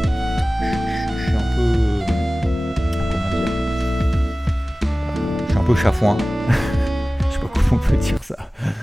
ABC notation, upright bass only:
X:1
M:4/4
L:1/16
Q:"Swing 16ths" 1/4=88
K:Edor
V:1 name="Upright bass" clef=bass
A,,,4 A,,,3 z B,,,3 z ^D,,4 | E,,4 B,,,4 C,,3 z D,,4 | E,,4 B,,,4 C,,3 z D,,2 G,,,2 |]